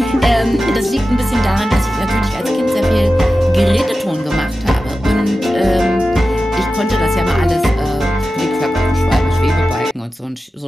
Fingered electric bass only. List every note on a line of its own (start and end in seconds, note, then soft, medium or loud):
0.00 0.19 A#1 medium
0.23 0.78 A1 medium
0.97 1.31 G1 medium
1.34 1.54 F1 medium
1.72 2.06 A1 medium
2.09 2.29 G1 medium
2.83 3.17 F1 loud
3.19 3.74 F1 loud
4.32 4.65 A1 medium
4.68 5.02 C2 medium
5.64 5.78 G1 medium
5.79 6.13 A#1 medium
6.16 6.71 A1 medium
6.89 7.24 G1 medium
7.27 7.47 F1 medium
7.64 7.98 A1 medium
8.01 8.21 G1 medium
8.75 9.09 F1 medium
9.12 9.66 F1 medium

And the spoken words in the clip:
ähm, das liegt ein bisschen daran, dass ich natürlich als Kind sehr viel Geräteton gemacht habe und ähm, ich konnte das ja mal alles, äh, Flickflack auf dem Schwalbe, Schwebebalken und so, so